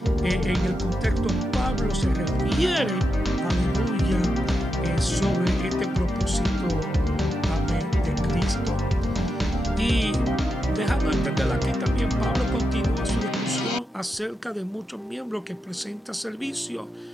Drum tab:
HH |xxxxxxxxxxxxxxxx|xxxxxxxxxxxxxxxx|xxxxxxxxxxxxxxxx|xxxxxxxxxxxxxxxx|
SD |----o-----o-o---|----o-----o-o---|----o-----o-o---|----o-----o-o---|
BD |o---o---o---o---|o-o-o---o---o---|o---o---o---o---|o-o-o---o---o---|

HH |xxxxxxxxxxxxxxxx|xxxxxxxxxxxxxxxx|xxxxxxxxxxxxxxxx|
SD |----o-----o-o---|----o-----o-o---|----o-----o-o---|
BD |o---o---o---o---|o-o-o---o---o---|o---o---o-------|